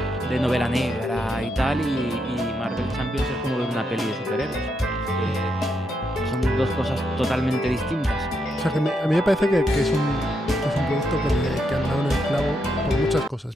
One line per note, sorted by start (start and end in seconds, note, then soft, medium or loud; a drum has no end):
0.00 0.15 G1 loud
0.00 1.01 G2 medium
0.00 0.73 E3 medium
0.00 0.48 A3 medium
0.00 0.20 E4 medium
0.00 0.22 A4 medium
0.00 1.53 B4 medium
0.20 0.95 E2 medium
0.20 1.58 E4 medium
0.20 0.35 B4 medium
0.20 closed hi-hat medium
0.36 0.49 D5 medium
0.47 1.53 G3 medium
0.47 1.58 A3 soft
0.47 0.61 B4 medium
0.47 closed hi-hat medium
0.62 0.76 B4 medium
0.74 1.01 B2 medium
0.74 0.89 D5 medium
0.74 snare loud
0.74 closed hi-hat medium
0.90 1.03 B4 medium
1.01 1.29 A2 medium
1.01 1.16 G4 medium
1.01 closed hi-hat medium
1.15 1.26 G1 medium
1.15 1.29 B4 medium
1.28 1.39 B1 medium
1.28 1.57 G2 medium
1.28 1.43 C5 medium
1.28 closed hi-hat medium
1.43 1.57 E5 medium
1.56 1.78 F#1 loud
1.56 2.64 F#2 medium
1.56 2.12 A3 medium
1.56 1.85 E4 medium
1.56 2.94 A4 medium
1.56 1.85 C5 medium
1.56 kick loud
1.56 closed hi-hat medium
1.83 2.58 D2 medium
1.83 2.40 E4 medium
1.83 1.97 A4 medium
1.83 closed hi-hat medium
1.97 2.10 C5 medium
2.10 3.16 F#3 medium
2.10 2.65 A3 soft
2.10 2.24 C5 medium
2.10 closed hi-hat medium
2.25 2.38 B4 medium
2.37 3.21 E4 medium
2.37 2.65 E5 medium
2.37 snare medium
2.64 3.16 F#2 medium
2.64 3.20 A3 medium
2.64 2.92 C5 medium
2.64 high tom medium
2.77 2.88 F#1 medium
2.77 mid tom medium
2.90 3.02 A1 medium
2.90 3.18 A4 medium
2.90 mid tom medium
2.94 3.21 A4 medium
3.18 3.40 D2 medium
3.18 4.79 D3 medium
3.18 3.72 B3 medium
3.18 3.46 E4 medium
3.18 3.46 A4 medium
3.18 kick medium
3.18 closed hi-hat medium
3.18 crash medium
3.22 4.54 F#4 medium
3.44 4.21 C3 medium
3.44 3.99 E4 medium
3.44 3.60 C5 medium
3.44 closed hi-hat medium
3.60 3.73 E5 medium
3.71 4.78 F#3 medium
3.71 4.26 B3 medium
3.71 3.85 C5 medium
3.71 closed hi-hat medium
3.86 3.99 C5 medium
3.98 4.83 E4 medium
3.98 4.13 E5 medium
3.98 snare loud
3.98 closed hi-hat medium
4.13 4.26 B4 medium
4.25 4.78 A2 medium
4.25 4.78 B3 medium
4.25 4.39 G4 medium
4.25 closed hi-hat medium
4.39 4.51 D2 medium
4.39 4.54 B4 medium
4.52 4.65 B1 medium
4.52 4.82 F#4 medium
4.52 4.68 C5 medium
4.52 closed hi-hat medium
4.68 4.81 E5 medium
4.79 5.02 A1 loud
4.79 6.40 A2 medium
4.79 5.35 C4 medium
4.79 5.07 G4 medium
4.79 5.08 C5 medium
4.79 kick medium
4.79 closed hi-hat medium
4.83 6.17 C5 medium
5.06 5.83 F#2 medium
5.06 5.62 G4 medium
5.06 5.22 A4 medium
5.06 closed hi-hat medium
5.22 5.34 C5 medium
5.34 5.89 E3 medium
5.34 5.89 C4 medium
5.34 5.49 C5 medium
5.34 closed hi-hat medium
5.49 5.62 B4 medium
5.62 6.46 G4 medium
5.62 5.89 E5 medium
5.62 snare medium
5.62 closed hi-hat medium
5.89 7.52 E3 medium
5.89 6.41 C4 medium
5.89 6.17 C5 medium
5.89 closed hi-hat medium
6.02 6.13 A1 medium
6.16 6.27 F#1 medium
6.16 6.43 A4 medium
6.16 6.41 A4 medium
6.16 closed hi-hat medium
6.43 6.64 G1 loud
6.43 8.03 G2 medium
6.43 6.97 A3 medium
6.43 6.71 E4 medium
6.43 6.71 G4 medium
6.43 7.79 B4 medium
6.43 kick loud
6.43 closed hi-hat medium
6.70 7.45 E2 medium
6.70 7.27 E4 medium
6.70 6.84 B4 medium
6.70 closed hi-hat medium
6.84 6.97 D5 medium
6.96 8.61 G3 medium
6.96 7.52 A3 medium
6.96 7.10 B4 medium
6.96 closed hi-hat medium
7.11 7.24 B4 medium
7.23 8.07 E4 medium
7.23 7.38 E5 medium
7.23 snare loud
7.23 closed hi-hat medium
7.37 7.51 B4 medium
7.51 8.03 D3 medium
7.51 8.06 A3 medium
7.51 7.65 G4 medium
7.51 closed hi-hat medium
7.65 7.76 G1 medium
7.65 7.79 B4 medium
7.77 7.89 F1 medium
7.77 8.04 B4 medium
7.77 7.91 C5 medium
7.77 closed hi-hat medium
7.91 8.05 D5 medium
8.04 8.26 E1 loud
8.04 9.68 E2 medium
8.04 8.60 D4 medium
8.04 8.33 G4 medium
8.04 8.32 B4 medium
8.04 kick loud
8.04 closed hi-hat medium
8.08 9.40 B4 medium
8.31 8.75 D2 medium
8.31 8.46 G4 medium
8.31 8.87 G4 medium
8.31 closed hi-hat medium
8.46 8.57 B4 medium
8.58 10.21 E3 medium
8.58 9.13 D4 medium
8.58 8.73 B4 medium
8.58 closed hi-hat medium
8.72 8.86 A4 medium
8.86 9.65 G4 medium
8.86 9.13 D5 medium
9.13 9.68 B2 medium
9.13 9.65 D4 medium
9.13 9.40 B4 medium
9.40 9.67 G4 medium
9.40 9.65 B4 medium
9.67 9.78 A1 loud
9.67 11.26 A2 medium
9.67 9.95 E3 medium
9.67 9.95 A3 medium
9.67 9.95 C4 medium
9.67 9.94 E4 loud
9.67 9.95 G4 loud
9.67 kick loud
9.67 crash loud
9.82 9.92 A1 medium
9.94 10.21 E3 medium
9.94 10.22 A3 medium
9.94 10.22 C4 medium
9.94 11.27 C4 medium
9.94 10.22 E4 medium
9.94 10.08 C5 medium
9.94 ride medium
10.08 10.30 A1 medium
10.08 10.21 A4 medium
10.21 10.49 E3 medium
10.21 10.77 E3 medium
10.21 10.48 A3 medium
10.21 10.48 C4 medium
10.21 10.47 E4 medium
10.21 10.48 G4 medium
10.21 ride medium
10.48 10.59 A1 medium
10.48 10.74 E3 medium
10.48 10.75 A3 medium
10.48 10.76 C4 medium
10.48 10.75 E4 medium
10.48 12.12 G4 medium
10.48 10.62 A4 medium
10.48 kick medium
10.48 snare loud
10.48 ride loud
10.63 10.76 D5 medium
10.75 10.87 E2 loud
10.75 11.02 E3 medium
10.75 11.62 E3 medium
10.75 11.02 A3 medium
10.75 11.01 C4 medium
10.75 11.01 E4 medium
10.75 10.89 E5 medium
10.75 ride medium
10.90 11.17 A4 medium
11.02 11.24 A1 medium
11.02 11.29 E3 medium
11.02 11.30 A3 medium
11.02 11.29 C4 medium
11.02 11.29 E4 medium
11.02 11.28 C5 medium
11.02 ride medium
11.17 11.30 C5 medium
11.29 11.40 E1 loud
11.29 12.91 E2 medium
11.29 11.57 E3 medium
11.29 11.57 G3 medium
11.29 11.57 B3 loud
11.29 11.57 E4 medium
11.29 11.44 A4 medium
11.29 kick loud
11.29 ride loud
11.44 11.54 E1 medium
11.44 11.57 B4 medium
11.57 11.84 E3 medium
11.57 11.85 G3 medium
11.57 11.84 B3 medium
11.57 12.89 D4 medium
11.57 11.84 E4 medium
11.57 11.83 D5 medium
11.57 ride medium
11.71 11.91 E1 medium
11.83 13.28 E3 medium
11.83 12.11 E3 medium
11.83 12.12 G3 medium
11.83 12.12 B3 medium
11.83 12.11 E4 medium
11.83 11.97 B4 medium
11.83 ride medium
11.97 12.10 D5 medium
12.10 12.21 E1 medium
12.10 12.37 E3 medium
12.10 12.38 G3 medium
12.10 12.38 B3 medium
12.10 12.38 E4 medium
12.10 12.89 G4 medium
12.10 12.24 B4 medium
12.10 kick medium
12.10 snare loud
12.10 ride loud
12.24 12.51 D5 medium
12.38 12.48 B1 loud
12.38 12.92 B2 medium
12.38 12.65 E3 medium
12.38 12.65 G3 medium
12.38 12.65 B3 medium
12.38 12.65 E4 medium
12.38 ride medium
12.51 12.63 B4 medium
12.64 12.85 E1 medium
12.64 12.91 E3 medium
12.64 12.92 G3 medium
12.64 12.92 B3 medium
12.64 12.92 E4 medium
12.64 12.77 B4 medium
12.64 12.88 C5 medium
12.64 ride medium
12.77 12.91 E5 medium
12.90 13.02 A1 loud
12.90 13.28 A2 medium
12.90 13.18 E3 medium
12.90 13.18 A3 medium
12.90 13.18 C4 medium
12.90 13.18 E4 medium
12.90 13.18 G4 medium
12.90 kick loud
12.90 ride medium
13.05 13.15 A1 medium
13.17 13.28 E3 medium
13.17 13.28 A3 medium
13.17 13.28 C4 medium
13.17 13.28 E4 medium
13.17 13.28 C5 medium
13.17 ride medium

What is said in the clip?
de novela negra y tal, y, y Marvel Champions es como ver una peli de superhéroes. Es que son dos cosas totalmente distintas. O sea, que me- a mí me parece que, que es un que es un producto que, le, que han dado en el clavo por muchas cosas.